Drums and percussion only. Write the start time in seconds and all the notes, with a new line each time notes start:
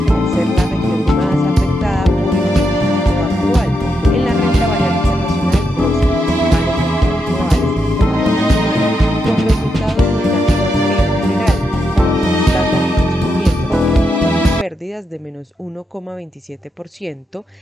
0.07 kick, closed hi-hat, muted conga
0.33 open hi-hat, muted conga, high conga
0.56 kick, snare, closed hi-hat, tambourine, muted conga
0.82 open hi-hat, low conga
1.07 kick, snare, muted conga
1.20 snare
1.32 high tom, high conga
1.44 high conga
1.56 kick, mid tom, tambourine, muted conga
1.69 mid tom, low conga
1.81 floor tom
1.93 floor tom
2.06 kick, closed hi-hat, muted conga
2.32 open hi-hat, high conga
2.45 snare
2.55 kick, snare, closed hi-hat, tambourine, high conga
2.80 open hi-hat, low conga
3.06 kick, closed hi-hat, muted conga
3.30 open hi-hat, high conga
3.43 high conga
3.54 kick, snare, closed hi-hat, tambourine
3.67 low conga
3.80 open hi-hat, muted conga
4.05 kick, closed hi-hat, muted conga
4.29 open hi-hat, muted conga, high conga
4.53 kick, snare, closed hi-hat, tambourine, muted conga, high conga
4.80 open hi-hat, muted conga, low conga
5.04 kick, closed hi-hat
5.28 open hi-hat, muted conga, high conga
5.41 high conga
5.52 kick, snare, closed hi-hat, tambourine
5.66 low conga
5.78 open hi-hat, muted conga
6.02 kick, closed hi-hat, muted conga
6.27 open hi-hat, muted conga, high conga
6.41 snare
6.51 kick, snare, closed hi-hat, tambourine, high conga
6.77 open hi-hat, muted conga, low conga
7.02 kick, closed hi-hat, muted conga
7.26 open hi-hat, high conga
7.40 high conga
7.50 kick, snare, closed hi-hat, tambourine
7.63 low conga
7.76 open hi-hat
8.01 kick, closed hi-hat, muted conga
8.26 open hi-hat, muted conga, high conga
8.49 kick, snare, closed hi-hat, tambourine, muted conga, high conga
8.75 open hi-hat, low conga
9.00 kick, snare, muted conga
9.24 snare, muted conga, high conga
9.37 snare, high conga
9.49 kick, snare, tambourine, muted conga
9.62 low conga
9.74 snare, muted conga
9.87 snare
9.99 kick, crash
10.24 open hi-hat, muted conga, high conga
10.48 kick, snare, closed hi-hat, tambourine
10.74 open hi-hat, muted conga, low conga
10.98 kick, closed hi-hat, muted conga
11.22 open hi-hat, muted conga, high conga
11.36 high conga
11.47 kick, snare, closed hi-hat, tambourine
11.61 low conga
11.73 open hi-hat, muted conga
11.97 kick, closed hi-hat
12.23 open hi-hat, muted conga, high conga
12.46 kick, snare, closed hi-hat, tambourine, muted conga
12.72 open hi-hat, muted conga, low conga
12.97 kick, closed hi-hat
13.21 open hi-hat, muted conga, high conga
13.35 high conga
13.45 kick, snare, closed hi-hat, tambourine
13.59 low conga
13.72 open hi-hat, muted conga
13.96 kick, closed hi-hat, muted conga
14.21 open hi-hat, high conga
14.44 kick, snare, closed hi-hat, tambourine, muted conga